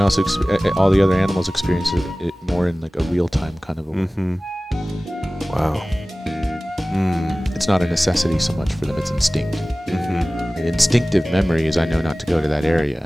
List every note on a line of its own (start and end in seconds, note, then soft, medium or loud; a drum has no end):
0.07 0.65 E3 medium
0.07 0.66 A#3 medium
0.07 0.65 C#4 medium
0.07 0.66 D#4 medium
0.07 0.66 A#4 medium
0.07 kick medium
0.07 ride medium
0.12 0.30 C#6 loud
0.24 0.40 A#1 medium
0.24 hi-hat pedal medium
0.29 0.46 D#6 medium
0.42 0.59 C#6 medium
0.42 kick medium
0.42 ride medium
0.59 1.04 G#1 medium
0.59 0.80 C#6 loud
0.59 hi-hat pedal medium
0.59 ride medium
0.77 0.96 D#6 medium
0.77 ride medium
0.93 1.40 E3 medium
0.93 1.40 A#3 medium
0.93 1.40 C#4 medium
0.93 1.41 D#4 medium
0.93 1.41 F#4 medium
0.93 1.30 C#6 loud
0.93 kick medium
0.93 hi-hat pedal medium
1.11 1.27 G#1 medium
1.11 snare soft
1.11 ride medium
1.28 2.62 A#5 loud
1.28 snare loud
1.28 hi-hat pedal medium
1.28 ride medium
1.46 muted slap bass stroke soft
1.46 ride medium
1.62 1.78 G#1 medium
1.62 1.97 E3 medium
1.62 1.96 A#3 medium
1.62 1.96 C#4 medium
1.62 1.97 D#4 medium
1.62 1.97 G#4 medium
1.62 hi-hat pedal medium
1.81 snare soft
1.81 ride soft
1.96 2.10 F#1 loud
1.96 2.08 F#3 loud
1.96 2.08 A#3 loud
1.96 2.08 C#4 medium
1.96 kick medium
1.96 snare medium
2.48 2.61 F#1 medium
2.48 2.59 F#3 medium
2.48 2.60 A#3 medium
2.48 2.59 C#4 loud
2.48 kick loud
2.48 snare loud
2.99 3.13 F#1 medium
2.99 3.11 F#3 medium
2.99 3.11 A#3 medium
2.99 3.11 C#4 loud
2.99 kick medium
2.99 snare medium
3.33 3.47 F#1 medium
3.33 3.45 F#3 medium
3.33 3.45 A#3 medium
3.33 3.45 C#4 medium
3.33 kick medium
3.33 snare medium
4.39 4.70 G#5 medium
4.71 5.01 G#1 medium
4.71 4.95 F#3 medium
4.71 4.95 A#3 medium
4.71 4.95 C4 medium
4.71 4.95 D#4 medium
4.71 4.95 G#4 medium
4.71 4.81 F#5 medium
4.71 kick loud
4.71 crash medium
4.89 ride medium
5.05 5.52 F#3 medium
5.05 5.52 A#3 medium
5.05 5.52 C4 medium
5.05 5.52 D#4 medium
5.05 5.52 F4 medium
5.05 5.38 F5 medium
5.05 hi-hat pedal medium
5.23 5.66 F#1 medium
5.23 ride medium
5.40 5.77 F5 medium
5.40 snare medium
5.40 hi-hat pedal medium
5.40 ride medium
5.58 ride medium
5.74 6.03 G#2 medium
5.74 6.67 F#3 medium
5.74 6.67 A#3 medium
5.74 6.67 C4 medium
5.74 6.67 D#4 medium
5.74 6.67 G#4 medium
5.74 6.12 D#5 medium
5.74 hi-hat pedal medium
5.92 kick medium
5.92 ride medium
6.09 6.80 F5 loud
6.09 hi-hat pedal medium
6.09 ride medium
6.26 6.55 D#2 medium
6.26 snare soft
6.26 ride soft
6.43 kick medium
6.43 snare soft
6.43 hi-hat pedal medium
6.61 ride medium
6.78 6.92 G#1 medium
6.78 7.47 F#5 medium
6.78 snare loud
6.78 hi-hat pedal medium
6.78 ride medium
6.94 ride soft
7.12 7.82 F#3 medium
7.12 7.82 A#3 medium
7.12 7.82 C4 medium
7.12 7.82 D#4 medium
7.12 7.82 G#4 medium
7.12 muted slap bass stroke soft
7.12 snare soft
7.12 hi-hat pedal medium
7.29 7.59 C2 medium
7.29 ride medium
7.46 8.18 D#5 medium
7.46 kick loud
7.46 hi-hat pedal medium
7.46 ride medium
7.63 muted slap bass stroke soft
7.63 ride medium
7.80 8.25 D#2 medium
7.80 hi-hat pedal medium
7.98 ride medium
8.14 8.96 F#3 medium
8.14 8.96 A#3 medium
8.14 8.96 C4 medium
8.14 8.96 D#4 medium
8.14 8.96 F#4 medium
8.14 8.57 C5 medium
8.14 snare loud
8.14 hi-hat pedal medium
8.14 ride medium
8.32 8.76 G#1 medium
8.32 ride medium
8.49 hi-hat pedal medium
8.66 kick medium
8.66 snare soft
8.66 ride medium
8.83 9.36 F#1 medium
8.83 9.17 C5 medium
8.83 hi-hat pedal medium
8.83 ride medium
9.01 snare soft
9.01 ride medium
9.18 9.59 D#5 medium
9.18 kick medium
9.18 snare soft
9.18 hi-hat pedal medium
9.36 9.65 G#1 medium
9.36 9.70 F#3 medium
9.36 9.70 A#3 medium
9.36 9.71 C4 medium
9.36 9.71 D#4 medium
9.36 9.70 G#4 medium
9.36 ride medium
9.53 snare loud
9.53 hi-hat pedal medium
9.53 ride medium
9.57 9.93 F5 medium
9.70 kick medium
9.70 ride medium
9.86 10.16 F2 medium
9.86 10.10 F#3 soft
9.86 10.10 A#3 medium
9.86 10.10 C4 medium
9.86 10.10 D#4 medium
9.86 10.10 F#4 medium
9.86 snare soft
9.86 hi-hat pedal medium
9.91 10.24 F#5 medium
10.04 ride medium
10.21 10.50 A#1 medium
10.21 10.44 F3 medium
10.21 10.44 A#3 medium
10.21 10.44 C4 medium
10.21 10.44 C#4 medium
10.21 10.45 G#4 medium
10.21 10.59 F5 loud
10.21 kick loud
10.21 hi-hat pedal medium
10.21 ride medium
10.39 ride medium
10.56 11.02 F3 medium
10.56 11.02 A#3 medium
10.56 11.02 C4 medium
10.56 11.02 C#4 medium
10.56 11.02 G#4 medium
10.56 11.27 D#5 medium
10.56 hi-hat pedal medium
10.73 11.16 G#1 medium
10.73 ride medium
10.90 snare medium
10.90 hi-hat pedal medium
10.90 ride medium
11.07 ride medium
11.24 11.53 A#2 medium
11.24 12.16 F3 medium
11.24 12.16 G#3 medium
11.24 12.16 A#3 medium
11.24 12.16 C#4 medium
11.24 12.16 D#4 medium
11.24 11.58 C#5 medium
11.24 hi-hat pedal medium
11.41 kick medium
11.41 snare soft
11.41 ride medium
11.58 12.30 D#5 loud
11.58 hi-hat pedal medium
11.58 ride medium
11.76 12.05 F2 medium
11.76 ride medium
11.93 kick medium
11.93 snare soft
11.93 hi-hat pedal medium
12.10 ride medium
12.27 12.42 A#1 medium
12.27 12.61 F5 medium
12.27 snare medium
12.27 hi-hat pedal medium
12.27 ride medium
12.44 ride medium
12.61 12.83 F3 medium
12.61 12.83 A#3 medium
12.61 12.83 C4 medium
12.61 12.83 C#4 medium
12.61 12.83 D#4 medium
12.61 12.83 F5 medium
12.61 muted slap bass stroke soft
12.61 snare soft
12.61 hi-hat pedal medium
12.78 12.83 C#2 medium
12.78 ride soft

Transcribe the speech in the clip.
else, exp- uh, uh, all the other animals experience it, it more in like a real time kind of a way. Mm-hmm. Wow. Yeah. Mm. It's not a necessity so much for them; it's instinct. Mm-hmm. Right? Instinctive memory is I know not to go to that area,